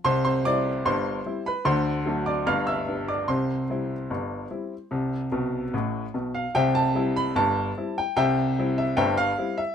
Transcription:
X:1
M:2/4
L:1/16
Q:1/4=74
K:C
V:1 name="Upright piano"
[cc'] [cc'] [dd']2 [cc']3 [Bb] | [cc']3 [dd'] [ff'] [ee']2 [dd'] | [cc']8- | [cc']6 z f |
[ceg] a2 b a3 g | [ceg]3 e [ceg] f2 e |]
V:2 name="Upright piano" clef=bass
[C,,C,]2 [G,CE]2 [G,,,G,,]2 [G,CE]2 | [D,,D,]2 [^F,A,D]2 [G,,,G,,]2 [G,B,D]2 | [C,,C,]2 [G,CE]2 [G,,,G,,]2 [G,CE]2 | [C,,C,]2 [B,,,B,,]2 [A,,,A,,]2 [B,,,B,,]2 |
[C,,C,]2 [G,CE]2 [G,,,G,,]2 [G,CE]2 | [C,,C,]2 [G,CE]2 [G,,,G,,]2 [G,CE]2 |]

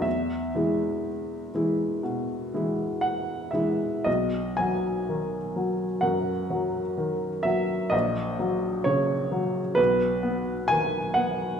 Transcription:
X:1
M:4/4
L:1/8
Q:1/4=63
K:E
V:1 name="Upright piano"
e6 f e | [K:B] d g3 f3 e | d2 c2 B2 g f |]
V:2 name="Upright piano" clef=bass
E,, [E,G,E]2 [E,G,E] B,, [E,G,E]2 [E,G,E] | [K:B] B,,, F, D, F, F,, F, D, F, | A,,, F, C, F, B,,, B, D, B, |]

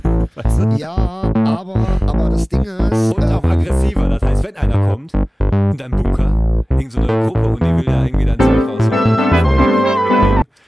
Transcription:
X:1
M:4/4
L:1/16
Q:1/4=115
K:Ador
V:1 name="Analog synth lead"
z16 | z16 | z16 | z16 |
z4 e'4 c'4 b3 a |]
V:2 name="Horn section"
z16 | z16 | z16 | z16 |
z6 z [G,B,EB] z [G,CEc] z [G,CEc] z [G,B,EB]3 |]
V:3 name="Analog polysynth"
z16 | z16 | z16 | z16 |
[G,B,CDA]2 z2 [G,B,CDA] z [G,B,CDA] z2 [G,B,CDA]2 z2 [G,B,CDA] z2 |]
V:4 name="Analog synth pad"
z16 | z16 | z16 | z16 |
[A,CG]16 |]
V:5 name="Analog synth bass" clef=bass
A,,,2 z A,,, A,,2 z A,,, z A,,, A,,2 z A,,, F,,, G,,, | A,,,3 C,, z A,,, A,,2 A,,,2 E,,2 C,,2 F,,,2 | G,,,2 z G,,, G,,2 z G,,, z G,,, G,,2 z G,,, F,,, G,,, | A,,,3 C,, z A,,, A,,2 A,,,2 E,,2 C,,2 G,,,2 |
A,,,2 z A,, A,, A,, z E,, C,,2 z4 G,,,2 |]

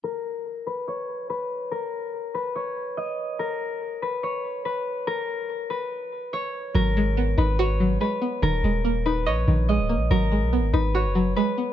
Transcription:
X:1
M:4/4
L:1/16
Q:1/4=143
K:G#m
V:1 name="Harp"
A6 B2 c4 B4 | A6 B2 c4 d4 | A6 B2 c4 B4 | A6 B6 c2 z2 |
A6 B2 c4 B4 | A6 B2 c4 d4 | A6 B2 c4 B4 |]
V:2 name="Synth pluck"
z16 | z16 | z16 | z16 |
F,2 G,2 B,2 D2 F2 F,2 G,2 B,2 | D,2 G,2 A,2 D2 d2 D,2 G,2 A,2 | F,2 G,2 B,2 D2 F2 F,2 G,2 B,2 |]
V:3 name="808-style bass" clef=bass
z16 | z16 | z16 | z16 |
G,,,6 G,,,6 z4 | D,,,2 D,,,6 A,,,2 A,,,3 C,,,3/2 A,,,3/2 | G,,,3 B,,,3/2 G,,,3/2 G,,,3 F,,,3 z4 |]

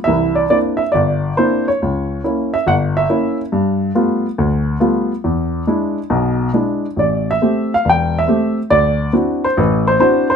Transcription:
X:1
M:4/4
L:1/8
Q:"Swing" 1/4=139
K:Gmix
V:1 name="Grand piano"
e d d e d2 c ^c- | ^c2 z e ^f e2 z | z8 | z8 |
d e2 f g e2 z | d2 z c B c c c |]
V:2 name="Grand piano"
[C,,E,]2 [_B,CDE] z G,,,2 [B,CDE] z | ^C,,2 [^A,^CE] z G,,,2 [A,CE] z | G,,2 [G,A,B,F] z D,,2 [G,A,B,F] z | E,,2 [^G,DE] z [B,,,B,,]2 [G,DE] z |
A,,,2 [A,CG] z E,,,2 [A,CG] z | D,,2 [CDE^F] z A,,,2 [CDEF] z |]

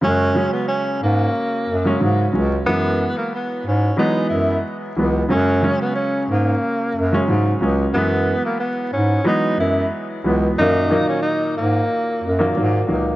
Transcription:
X:1
M:4/4
L:1/16
Q:"Swing 16ths" 1/4=91
K:F#mix
V:1 name="Tenor saxophone"
C3 B, C2 A,6 z4 | B,3 A, B,2 C2 D2 E2 z4 | C3 B, C2 A,6 z4 | B,3 A, B,2 C2 D2 E2 z4 |
D3 C D2 A,6 z4 |]
V:2 name="Upright piano" clef=bass
[C,F,G,C]2 [C,F,G,C]8 z [C,F,G,C] [C,F,G,C]2 [C,F,G,C]2 | [E,F,G,B,]6- [E,F,G,B,] z [E,F,G,B,]6 [E,F,G,B,]2 | [C,F,G,C]2 [C,F,G,C]8 z [C,F,G,C] [C,F,G,C]2 [C,F,G,C]2 | [E,F,G,B,]6- [E,F,G,B,] z [E,F,G,B,]6 [E,F,G,B,]2 |
[A,,D,F,A,]2 [A,,D,F,A,]8 z [A,,D,F,A,] [A,,D,F,A,]2 [A,,D,F,A,]2 |]
V:3 name="Bass clarinet" clef=bass
F,,3 z3 G,,2 z2 F,,2 G,,2 C,,2 | F,,3 z3 G,,2 z2 F,,2 z2 C,,2 | F,,3 z3 G,,2 z2 F,,2 G,,2 C,,2 | F,,3 z3 G,,2 z2 F,,2 z2 C,,2 |
F,,3 z3 G,,2 z2 F,,2 G,,2 C,,2 |]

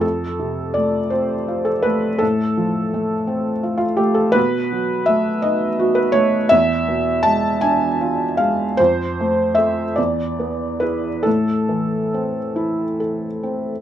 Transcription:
X:1
M:12/8
L:1/16
Q:3/8=55
K:Flyd
V:1 name="Felt piano"
A4 d2 c3 A B2 A8- A F G A | B4 e2 ^d3 B ^c2 e4 a2 ^g4 f2 | c4 e2 d4 B2 A8- A2 z2 |]
V:2 name="Felt piano"
F,,2 C,2 A,2 C2 F2 A,2 A,,2 F,2 A,2 C2 F2 A,2 | B,,2 ^F,2 A,2 ^D2 ^F2 A,2 E,,2 B,,2 ^G,2 =D2 =F2 G,2 | F,,2 A,2 [CA]2 E,,2 B,2 [E^G]2 A,,2 E,2 C2 E2 A2 C2 |]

